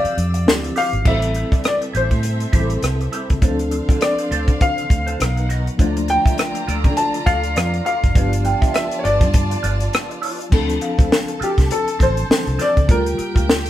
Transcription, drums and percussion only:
0.05 closed hi-hat medium
0.18 closed hi-hat medium
0.34 closed hi-hat medium
0.48 snare loud
0.64 closed hi-hat soft
0.76 snare soft
0.76 open hi-hat medium
0.93 closed hi-hat soft
1.05 kick loud
1.05 crash medium
1.22 closed hi-hat medium
1.34 closed hi-hat medium
1.52 kick medium
1.52 closed hi-hat soft
1.64 cross-stick loud
1.64 closed hi-hat medium
1.82 closed hi-hat soft
1.95 closed hi-hat medium
2.11 kick medium
2.11 closed hi-hat soft
2.23 closed hi-hat medium
2.40 closed hi-hat soft
2.53 kick medium
2.53 closed hi-hat medium
2.70 closed hi-hat soft
2.83 cross-stick medium
2.83 closed hi-hat medium
3.01 closed hi-hat soft
3.13 cross-stick soft
3.13 closed hi-hat medium
3.30 kick medium
3.30 closed hi-hat soft
3.42 kick medium
3.42 closed hi-hat medium
3.59 closed hi-hat medium
3.71 closed hi-hat medium
3.89 kick medium
3.89 closed hi-hat soft
4.01 cross-stick loud
4.01 closed hi-hat medium
4.18 closed hi-hat soft
4.32 closed hi-hat medium
4.48 kick medium
4.48 closed hi-hat soft
4.61 kick medium
4.61 closed hi-hat medium
4.78 closed hi-hat soft
4.90 kick medium
4.90 closed hi-hat medium
5.07 closed hi-hat soft
5.20 cross-stick loud
5.20 closed hi-hat medium
5.37 closed hi-hat soft
5.50 cross-stick soft
5.50 closed hi-hat medium
5.67 closed hi-hat soft
5.79 kick medium
5.79 closed hi-hat medium
5.97 closed hi-hat medium
6.08 closed hi-hat medium
6.26 kick medium
6.26 closed hi-hat medium
6.38 cross-stick loud
6.38 closed hi-hat medium
6.55 closed hi-hat medium
6.69 closed hi-hat medium
6.84 kick medium
6.84 closed hi-hat soft
6.97 closed hi-hat medium
7.14 closed hi-hat medium
7.27 kick medium
7.27 closed hi-hat medium
7.43 closed hi-hat soft
7.56 cross-stick loud
7.56 closed hi-hat medium
7.74 closed hi-hat soft
7.86 closed hi-hat medium
8.04 kick medium
8.04 closed hi-hat soft
8.15 kick loud
8.15 closed hi-hat medium
8.33 closed hi-hat medium
8.45 closed hi-hat medium
8.62 kick medium
8.62 closed hi-hat medium
8.74 cross-stick loud
8.74 closed hi-hat medium
8.91 closed hi-hat medium
9.05 closed hi-hat medium
9.21 kick medium
9.21 cross-stick soft
9.21 closed hi-hat soft
9.34 kick medium
9.34 closed hi-hat medium
9.51 closed hi-hat medium
9.64 closed hi-hat medium
9.80 closed hi-hat soft
9.93 cross-stick loud
9.93 closed hi-hat medium
10.11 closed hi-hat soft
10.23 open hi-hat medium
10.41 closed hi-hat soft
10.52 kick loud
10.52 crash medium
10.69 closed hi-hat medium
10.81 closed hi-hat medium
10.99 kick medium
10.99 closed hi-hat medium
11.12 snare loud
11.28 closed hi-hat medium
11.42 closed hi-hat medium
11.58 kick medium
11.58 snare soft
11.58 closed hi-hat soft
11.71 closed hi-hat medium
11.88 closed hi-hat soft
12.00 kick medium
12.00 closed hi-hat medium
12.17 closed hi-hat medium
12.31 snare loud
12.47 closed hi-hat soft
12.59 snare soft
12.59 closed hi-hat medium
12.77 kick medium
12.77 closed hi-hat soft
12.89 kick loud
12.89 closed hi-hat medium
13.06 closed hi-hat medium
13.19 closed hi-hat medium
13.36 kick medium
13.36 closed hi-hat soft
13.49 snare loud
13.66 closed hi-hat medium

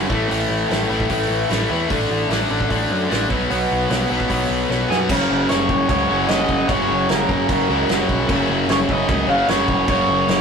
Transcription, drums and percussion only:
0.10 kick loud
0.31 open hi-hat medium
0.71 snare loud
0.71 open hi-hat soft
1.00 kick medium
1.09 kick medium
1.09 open hi-hat medium
1.50 snare loud
1.50 open hi-hat medium
1.90 kick loud
1.90 open hi-hat medium
2.30 snare medium
2.30 open hi-hat medium
2.60 kick medium
2.71 kick medium
2.71 open hi-hat medium
3.11 snare loud
3.11 open hi-hat soft
3.30 kick loud
3.50 open hi-hat medium
3.90 snare loud
3.90 open hi-hat medium
4.20 kick medium
4.30 kick medium
4.30 open hi-hat medium
4.70 snare medium
4.91 snare medium
5.09 kick loud
5.09 crash loud
5.09 crash medium
5.49 snare loud
5.49 crash medium
5.69 kick medium
5.89 kick loud
5.89 crash medium
6.29 snare loud
6.29 crash medium
6.49 kick medium
6.69 kick loud
6.69 crash medium
7.09 snare loud
7.09 crash medium
7.29 kick medium
7.49 kick loud
7.49 crash medium
7.89 snare loud
7.89 crash medium
8.09 kick medium
8.29 kick loud
8.29 crash medium
8.69 snare loud
8.69 crash medium
8.89 kick medium
9.09 kick loud
9.09 crash medium
9.49 snare loud
9.49 crash medium
9.68 kick medium
9.88 kick loud
9.88 crash medium
10.29 snare loud
10.29 crash medium

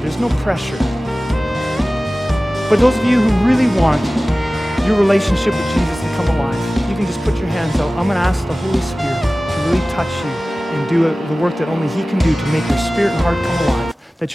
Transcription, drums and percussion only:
0.06 open hi-hat medium
0.30 kick loud
0.30 closed hi-hat medium
0.56 open hi-hat medium
0.80 kick loud
0.80 snare loud
0.80 closed hi-hat medium
1.05 open hi-hat medium
1.29 kick loud
1.29 closed hi-hat medium
1.55 open hi-hat medium
1.79 kick loud
1.79 snare medium
1.79 closed hi-hat medium
2.05 open hi-hat medium
2.29 kick loud
2.29 closed hi-hat medium
2.54 open hi-hat medium
2.79 kick loud
2.79 snare loud
2.79 closed hi-hat medium
3.04 open hi-hat medium
3.28 kick medium
3.28 closed hi-hat medium
3.53 open hi-hat medium
3.79 kick loud
3.79 snare soft
3.91 snare medium
4.04 snare medium
4.16 snare medium
4.28 kick loud
4.28 crash medium
4.54 open hi-hat medium
4.78 kick loud
4.78 snare loud
4.78 closed hi-hat medium
5.03 open hi-hat medium
5.27 kick medium
5.27 closed hi-hat medium
5.52 open hi-hat medium
5.76 kick loud
5.76 snare loud
5.76 closed hi-hat medium
6.02 open hi-hat medium
6.26 kick loud
6.26 closed hi-hat medium
6.52 open hi-hat medium
6.76 kick loud
6.76 snare loud
6.76 closed hi-hat medium
7.01 open hi-hat medium
7.25 kick loud
7.25 closed hi-hat medium
7.50 open hi-hat medium
7.75 kick loud
7.75 snare loud
7.75 closed hi-hat medium
8.00 open hi-hat medium
8.24 kick loud
8.24 closed hi-hat medium
8.50 open hi-hat medium
8.74 kick loud
8.74 snare loud
8.74 closed hi-hat medium
8.99 open hi-hat medium
9.23 kick loud
9.23 closed hi-hat medium
9.48 open hi-hat medium
9.73 kick loud
9.73 snare loud
9.73 closed hi-hat medium
9.98 open hi-hat medium
12.20 kick loud
12.20 crash medium
12.20 tambourine soft
12.45 open hi-hat medium
12.70 kick loud
12.70 snare loud
12.70 hi-hat pedal medium
12.70 ride medium
12.70 tambourine medium
12.94 open hi-hat medium
12.94 tambourine soft
13.19 kick loud
13.19 hi-hat pedal medium
13.19 ride medium
13.19 tambourine medium
13.43 open hi-hat medium
13.43 tambourine medium
13.68 kick loud
13.68 snare loud
13.68 ride medium
13.68 tambourine medium

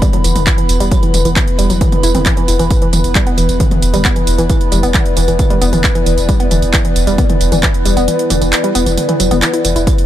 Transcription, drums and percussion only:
0.02 kick loud
0.02 closed hi-hat medium
0.02 mid tom medium
0.02 tambourine soft
0.13 closed hi-hat medium
0.13 mid tom loud
0.24 open hi-hat loud
0.24 tambourine medium
0.36 closed hi-hat medium
0.36 mid tom loud
0.36 tambourine soft
0.47 kick loud
0.47 clap loud
0.47 closed hi-hat medium
0.47 tambourine soft
0.58 closed hi-hat medium
0.69 open hi-hat loud
0.69 tambourine medium
0.80 closed hi-hat medium
0.80 tambourine soft
0.91 kick loud
0.91 closed hi-hat medium
0.91 tambourine soft
1.03 closed hi-hat medium
1.14 open hi-hat loud
1.14 mid tom medium
1.14 tambourine medium
1.25 closed hi-hat medium
1.25 tambourine soft
1.36 kick loud
1.36 clap loud
1.36 closed hi-hat medium
1.36 tambourine soft
1.48 closed hi-hat medium
1.59 open hi-hat loud
1.59 tambourine medium
1.70 closed hi-hat medium
1.70 tambourine soft
1.81 kick loud
1.81 closed hi-hat medium
1.81 mid tom medium
1.81 tambourine soft
1.92 closed hi-hat medium
1.92 mid tom loud
2.03 open hi-hat loud
2.03 tambourine medium
2.15 closed hi-hat medium
2.15 mid tom loud
2.15 tambourine soft
2.26 kick loud
2.26 clap loud
2.26 closed hi-hat medium
2.26 tambourine soft
2.37 closed hi-hat medium
2.48 open hi-hat loud
2.48 tambourine medium
2.59 closed hi-hat medium
2.59 tambourine soft
2.70 kick loud
2.70 closed hi-hat medium
2.70 tambourine soft
2.82 closed hi-hat soft
2.93 open hi-hat loud
2.93 mid tom medium
2.93 tambourine medium
3.04 closed hi-hat medium
3.04 tambourine soft
3.15 kick loud
3.15 clap loud
3.15 closed hi-hat medium
3.15 tambourine soft
3.27 closed hi-hat soft
3.38 open hi-hat loud
3.38 tambourine medium
3.49 closed hi-hat soft
3.49 tambourine soft
3.60 kick loud
3.60 closed hi-hat medium
3.60 mid tom medium
3.60 tambourine soft
3.71 closed hi-hat medium
3.71 mid tom loud
3.82 open hi-hat loud
3.82 tambourine medium
3.94 closed hi-hat medium
3.94 mid tom loud
3.94 tambourine soft
4.05 kick loud
4.05 clap loud
4.05 closed hi-hat medium
4.05 tambourine soft
4.16 closed hi-hat medium
4.27 open hi-hat loud
4.27 tambourine medium
4.38 closed hi-hat medium
4.38 tambourine soft
4.50 kick loud
4.50 closed hi-hat medium
4.50 tambourine soft
4.61 closed hi-hat medium
4.72 open hi-hat loud
4.72 mid tom medium
4.72 tambourine medium
4.83 closed hi-hat medium
4.83 tambourine soft
4.94 kick loud
4.94 clap loud
4.94 closed hi-hat medium
4.94 tambourine soft
5.06 closed hi-hat soft
5.17 open hi-hat loud
5.17 tambourine medium
5.28 closed hi-hat soft
5.28 tambourine soft
5.39 kick loud
5.39 closed hi-hat medium
5.39 mid tom medium
5.39 tambourine soft
5.50 closed hi-hat medium
5.50 mid tom medium
5.62 open hi-hat loud
5.62 tambourine medium
5.73 closed hi-hat medium
5.73 mid tom medium
5.73 tambourine soft
5.84 kick loud
5.84 clap loud
5.84 closed hi-hat medium
5.84 tambourine soft
5.95 closed hi-hat medium
6.06 open hi-hat loud
6.06 tambourine medium
6.18 closed hi-hat medium
6.18 tambourine soft
6.29 kick loud
6.29 closed hi-hat medium
6.29 tambourine soft
6.40 closed hi-hat medium
6.51 open hi-hat loud
6.51 mid tom medium
6.51 tambourine medium
6.62 closed hi-hat medium
6.62 tambourine soft
6.74 kick loud
6.74 clap loud
6.74 closed hi-hat medium
6.74 tambourine soft
6.85 closed hi-hat medium
6.96 open hi-hat loud
6.96 tambourine medium
7.07 closed hi-hat soft
7.07 tambourine soft
7.18 kick loud
7.18 closed hi-hat medium
7.18 mid tom medium
7.18 tambourine soft
7.30 closed hi-hat medium
7.30 mid tom medium
7.41 open hi-hat loud
7.41 tambourine medium
7.52 closed hi-hat medium
7.52 mid tom medium
7.52 tambourine soft
7.63 kick loud
7.63 clap loud
7.63 closed hi-hat medium
7.63 tambourine soft
7.74 closed hi-hat medium
7.86 open hi-hat loud
7.86 tambourine medium
7.97 closed hi-hat medium
7.97 tambourine soft
8.08 closed hi-hat medium
8.08 tambourine soft
8.19 closed hi-hat medium
8.30 open hi-hat loud
8.30 mid tom medium
8.30 tambourine medium
8.42 closed hi-hat medium
8.42 tambourine soft
8.53 clap loud
8.53 closed hi-hat medium
8.53 tambourine soft
8.64 closed hi-hat medium
8.75 open hi-hat loud
8.75 tambourine medium
8.86 closed hi-hat medium
8.86 tambourine soft
8.98 closed hi-hat medium
8.98 mid tom medium
8.98 tambourine soft
9.09 open hi-hat medium
9.09 mid tom medium
9.20 open hi-hat loud
9.20 tambourine medium
9.31 closed hi-hat medium
9.31 mid tom medium
9.31 tambourine soft
9.42 clap loud
9.42 closed hi-hat medium
9.42 tambourine soft
9.54 closed hi-hat medium
9.65 open hi-hat loud
9.65 tambourine medium
9.76 closed hi-hat medium
9.76 tambourine soft
9.87 kick loud
9.87 closed hi-hat medium
9.87 tambourine soft
9.98 closed hi-hat medium

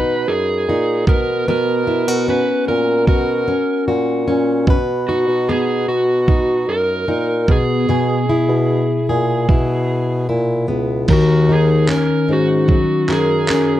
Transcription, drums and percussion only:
1.07 kick medium
3.07 kick medium
4.67 kick medium
6.28 kick medium
7.48 kick medium
9.49 kick loud
11.08 kick medium
11.08 crash medium
11.89 clap loud
12.69 kick medium
13.09 clap medium
13.48 clap loud

